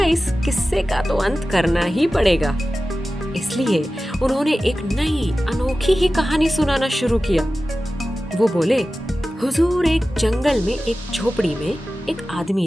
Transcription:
Already playing: analog synth pad C#3 G3 A#3 D#4, synth pluck D#4
0.12 kick, open hi-hat, shaker
0.27 fm bass A#1, synth pluck C#5, shaker
0.43 open hi-hat, claves, shaker
0.57 fm bass D#1, synth pluck A#3, analog synth pad C#4, kick, open hi-hat, shaker
0.75 shaker
0.89 synth pluck D#5, shaker
1.05 synth pluck G4, open hi-hat, claves, shaker
1.20 open hi-hat, shaker
1.36 synth pluck G4, open hi-hat, shaker
1.51 shaker
1.66 fm bass D#1, synth pluck A#4, open hi-hat, shaker
1.81 synth pluck D#4, cross-stick, open hi-hat, claves, shaker
1.99 shaker
2.12 fm bass D#1, synth pluck C#5, kick, shaker
2.29 shaker
2.43 synth pluck A#3, open hi-hat, shaker
2.60 open hi-hat, claves, shaker
2.74 synth pluck D#5, shaker
2.90 synth pluck G4, open hi-hat, shaker
3.05 open hi-hat, shaker
3.21 synth pluck G4, shaker
3.36 claves, shaker
3.52 synth pluck A#4, open hi-hat, shaker
3.66 synth pluck D#4, open hi-hat, shaker
3.83 open hi-hat, shaker
3.97 synth pluck C#5, shaker
4.14 fm bass D#1, open hi-hat, claves, shaker
4.28 synth pluck A#3, cross-stick, open hi-hat, shaker
4.46 shaker
4.59 synth pluck D#5, kick, shaker
4.75 synth pluck G4, shaker
4.90 fm bass G1, open hi-hat, claves, shaker
5.07 synth pluck G4, kick, open hi-hat, shaker
5.21 fm bass A#1, shaker
5.37 synth pluck A#4, open hi-hat, shaker
5.52 fm bass D#1, synth pluck D#4, kick, open hi-hat, shaker
5.69 claves, shaker
5.84 synth pluck C#5, shaker
6.00 open hi-hat, shaker
6.14 synth pluck A#3, open hi-hat, shaker
6.31 open hi-hat, shaker
6.45 synth pluck D#5, claves, shaker
6.61 fm bass D#1, synth pluck G4, open hi-hat, shaker
6.76 cross-stick, open hi-hat, shaker
6.93 synth pluck G4, shaker
7.07 fm bass D#1, kick, shaker
7.23 synth pluck A#4, claves, shaker
7.38 synth pluck D#4, open hi-hat, shaker
7.55 open hi-hat, shaker
7.69 synth pluck C#5, shaker
7.85 open hi-hat, shaker
8.00 synth pluck A#3, open hi-hat, claves, shaker
8.16 open hi-hat, shaker
8.31 synth pluck D#5, shaker
8.47 synth pluck G4, open hi-hat, shaker
8.62 open hi-hat, shaker
8.78 synth pluck G4, open hi-hat, claves, shaker
8.93 shaker
9.09 fm bass D#1, synth pluck A#4, open hi-hat, shaker
9.23 synth pluck D#4, cross-stick, open hi-hat, shaker
9.41 shaker
9.54 synth pluck C#5, kick, claves, shaker
9.71 open hi-hat, shaker
9.85 fm bass A#1, synth pluck A#3, open hi-hat, shaker
10.01 kick, cross-stick, open hi-hat, shaker
10.16 fm bass A#1, synth pluck D#5, kick, cross-stick, shaker
10.32 synth pluck G4, cross-stick, open hi-hat, claves, shaker
10.47 fm bass D#1, analog synth pad C#3 G3 A#3 D#4, synth pluck D#4, downlifter, shaker
10.64 shaker
10.78 synth pluck C#5, shaker
10.95 shaker
11.09 synth pluck A#3
11.26 shaker
11.40 synth pluck D#5
11.56 synth pluck G4, shaker
11.87 synth pluck G4
12.18 synth pluck A#4
12.33 synth pluck D#4

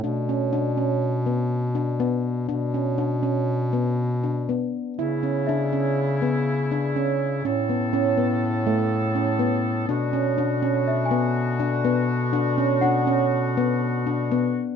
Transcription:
0.04 bass clarinet B2, handpan D4
0.29 handpan C#4
0.53 handpan D4
0.77 handpan C#4
1.26 handpan B3
1.75 handpan D4
2.00 handpan B3
2.49 bass clarinet B2, handpan D4
2.74 handpan C#4
2.98 handpan D4
3.23 handpan C#4
3.73 handpan B3
4.24 handpan D4
4.49 handpan B3
4.97 woodwind section C#3 B3 E4, bass clarinet C#3, handpan E4
5.23 handpan C#4
5.47 handpan D4, celesta E5
5.73 handpan C#4
6.22 handpan B3
6.72 handpan D4
6.96 handpan C#4
7.45 bass clarinet A2, handpan C#4, woodwind section A4
7.69 handpan B3
7.93 handpan C#4
8.17 handpan B3
8.67 handpan A3
9.15 handpan C#4
9.39 handpan B3
9.88 bass clarinet B2, woodwind section D3 F#4, handpan D4
10.13 handpan C#4
10.38 handpan D4
10.62 handpan C#4
10.88 celesta E5
11.05 celesta G#5
11.11 handpan B3
11.60 handpan D4
11.85 handpan B3
12.33 handpan D4
12.58 handpan C#4
12.81 handpan D4, celesta F#5
13.07 handpan C#4
13.57 handpan B3
14.07 handpan D4
14.31 handpan B3

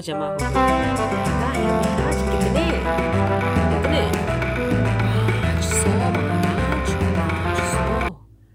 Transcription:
0.12 trombone section G3
0.39 fingered electric bass C2, trombone section B3, high conga, long guiro, claves, maracas
0.54 grand piano G3 G4 B4, trombone section C4, high conga, maracas
0.68 grand piano E3 E4 E5, high conga, short guiro, claves, maracas
0.82 fingered electric bass G1, grand piano B3 B4 D5, high conga, short guiro, maracas
0.96 trombone section A3, high conga, long guiro, maracas
1.11 grand piano G3 G4 G5, trombone section G3, high conga, claves, maracas
1.25 fingered electric bass D2, trombone section G3, grand piano B3 B4 D5, high conga, short guiro, maracas
1.40 high conga, short guiro, maracas
1.54 grand piano F3 F4 F5, trombone section A3, high conga, long guiro, claves, maracas
1.69 high conga, maracas
1.83 grand piano A3 A4 C5, high conga, short guiro, maracas
1.97 fingered electric bass C2, grand piano G3 G4 B4, short guiro, maracas
2.12 high conga, long guiro, claves, maracas
2.26 grand piano G3 G4 B4, high conga, maracas
2.40 fingered electric bass C2, high conga, short guiro, maracas
2.55 grand piano E3 E4 E5, high conga, short guiro, maracas
2.69 high bongo, high conga, high timbale, long guiro, claves
2.85 trombone section E3, grand piano B3 B4, high conga
2.98 high bongo, high conga, high timbale, low timbale, short guiro, claves
3.12 fingered electric bass G2, trombone section G3, grand piano E4 E5, high bongo, high conga, high timbale, short guiro
3.27 trombone section G3, high bongo, high conga, long guiro
3.41 trombone section E3, grand piano B3 B4, high bongo, high conga, high timbale, claves
3.55 fingered electric bass E2, high bongo, low bongo, high conga, low timbale, short guiro
3.70 trombone section D3, grand piano G#3 G#4, high bongo, high conga, short guiro
3.84 grand piano E3 E4, trombone section E3, high bongo, high conga, high timbale, long guiro, claves
3.99 trombone section D3, grand piano G#3 G#4, high conga
4.13 high bongo, high conga, high timbale, low timbale, short guiro
4.27 fingered electric bass B1, grand piano E4 E5, high bongo, high timbale, short guiro
4.42 high bongo, high conga, high timbale, long guiro, claves
4.56 grand piano B3 B4, high bongo, high conga, high timbale
4.70 fingered electric bass A1, high bongo, low bongo, high conga, low timbale, short guiro
4.85 grand piano G3 G4, high bongo, high conga, high timbale, short guiro
4.99 high bongo, high conga, high timbale, long guiro, claves
5.14 grand piano A3 A4, high conga
5.28 high bongo, high conga, high timbale, low timbale, short guiro, claves
5.43 fingered electric bass E2, grand piano E4 E5, high bongo, high conga, high timbale, short guiro
5.57 high bongo, high conga, long guiro
5.71 grand piano A3 A4, high bongo, high conga, high timbale, claves
5.85 fingered electric bass G2, high bongo, low bongo, high conga, low timbale, short guiro
6.00 grand piano F3 F4, high bongo, high conga, short guiro
6.14 grand piano D3 D4, high bongo, high conga, high timbale, long guiro, claves
6.29 grand piano F3 F4, high conga
6.43 high bongo, high conga, high timbale, low timbale, short guiro
6.58 fingered electric bass C2, grand piano C4 C5, high bongo, high timbale, short guiro
6.72 high bongo, high conga, high timbale, long guiro, claves
6.87 fingered electric bass E2, grand piano G3 G4, high bongo, high conga, high timbale
7.01 fingered electric bass F2, high bongo, low bongo, high conga, low timbale, short guiro
7.15 grand piano E3 E4, high bongo, high conga, high timbale, short guiro
7.29 high bongo, high conga, high timbale, long guiro, claves
7.44 grand piano F3 F4, trombone section F3, high conga
7.58 high bongo, high conga, high timbale, low timbale, short guiro, claves
7.72 fingered electric bass C2, trombone section A3, grand piano C4 C5, high bongo, high conga, high timbale, short guiro
7.87 trombone section A3, high bongo, high conga, long guiro
8.01 grand piano F3 F4, trombone section F3, high bongo, high conga, high timbale, claves

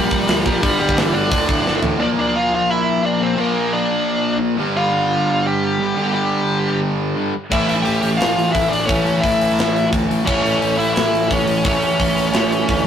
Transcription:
Already playing: distorted electric guitar A#2 F3 A#3, lead electric guitar G3 G4
0.09 picked electric bass A#1, overdriven electric guitar A#2 F3 A#3, kick
0.27 picked electric bass D2, overdriven electric guitar A#2 F3 A#3, snare, open hi-hat
0.46 picked electric bass F1, overdriven electric guitar A#2 F3 A#3, lead electric guitar G3 G4, kick
0.62 picked electric bass G1, overdriven electric guitar G2 D3 G3, kick, open hi-hat
0.79 picked electric bass G1, overdriven electric guitar G2 D3 G3, lead electric guitar G3 G4
0.89 kick
0.96 picked electric bass G1, overdriven electric guitar G2 D3 G3, lead electric guitar E3 E4, snare, open hi-hat
1.13 picked electric bass G1, overdriven electric guitar G2 D3 G3, lead electric guitar D4 D5
1.31 picked electric bass D1, overdriven electric guitar D2 A2 D3, kick, open hi-hat
1.48 picked electric bass D1, overdriven electric guitar D2 A2 D3, kick
1.64 picked electric bass G1, overdriven electric guitar D2 A2 D3, snare
1.82 picked electric bass A1, overdriven electric guitar D2 A2 D3, floor tom
1.98 overdriven electric guitar A#2 F3 A#3, lead electric guitar D4
2.02 lead electric guitar D5
2.19 lead electric guitar D4 D5
2.35 lead electric guitar F4 F5
2.54 lead electric guitar F4 F5
2.70 lead electric guitar E4 E5
3.05 lead electric guitar D4 D5
3.20 overdriven electric guitar A#2 F3 A#3, lead electric guitar C4 C5
3.36 overdriven electric guitar A#2 F3 A#3
3.40 lead electric guitar A#3 A#4
3.73 lead electric guitar D4 D5
4.57 overdriven electric guitar G2 D3 G3
4.77 lead electric guitar F4 F5
5.46 lead electric guitar G4 G5
5.79 overdriven electric guitar G2 D3 G3
5.94 overdriven electric guitar G2 D3 G3
6.14 lead electric guitar G4 G5
7.15 overdriven electric guitar G2 D3 G3
7.50 picked electric bass A1, overdriven electric guitar A2 E3 A3, lead electric guitar E4 E5, kick, crash
7.69 picked electric bass A1, lead electric guitar E4 E5, open hi-hat
7.83 picked electric bass A1, lead electric guitar G4 G5, open hi-hat
8.01 picked electric bass A1, lead electric guitar G4 G5, open hi-hat
8.17 picked electric bass A1, lead electric guitar F4 F5, open hi-hat
8.22 snare
8.37 picked electric bass A1, open hi-hat
8.52 picked electric bass A1, lead electric guitar E4 E5, kick, open hi-hat
8.68 overdriven electric guitar A2 E3 A3, lead electric guitar D4 D5
8.73 picked electric bass A1, open hi-hat
8.86 picked electric bass A1, overdriven electric guitar A2 E3, lead electric guitar C#4 C#5, kick, open hi-hat
8.90 overdriven electric guitar A3
9.07 open hi-hat
9.21 picked electric bass A1, lead electric guitar E4 E5, kick, open hi-hat
9.41 picked electric bass A1, open hi-hat
9.59 picked electric bass A1, snare, open hi-hat
9.76 open hi-hat
9.93 picked electric bass D2, kick, open hi-hat
10.08 picked electric bass A1, overdriven electric guitar A2 E3 A3, open hi-hat
10.25 picked electric bass A1, overdriven electric guitar A2 E3 A3, lead electric guitar C#4 C#5, kick, crash
10.42 picked electric bass A1, lead electric guitar C#4 C#5, open hi-hat
10.61 picked electric bass A1, open hi-hat
10.77 picked electric bass A1, lead electric guitar E4 E5, open hi-hat
10.93 picked electric bass A1, lead electric guitar E4 E5, open hi-hat
10.97 snare
11.13 picked electric bass A1, open hi-hat
11.30 picked electric bass A1, lead electric guitar C#4 C#5, kick, open hi-hat
11.47 picked electric bass A1, overdriven electric guitar A2 E3 A3, open hi-hat
11.63 picked electric bass A1, overdriven electric guitar A2 E3 A3, lead electric guitar C#4, kick, open hi-hat
11.67 lead electric guitar C#5
11.82 open hi-hat
12.00 picked electric bass A1, kick, open hi-hat
12.14 picked electric bass A1, open hi-hat
12.31 picked electric bass A1, snare, open hi-hat
12.52 open hi-hat
12.69 picked electric bass D2, kick, open hi-hat

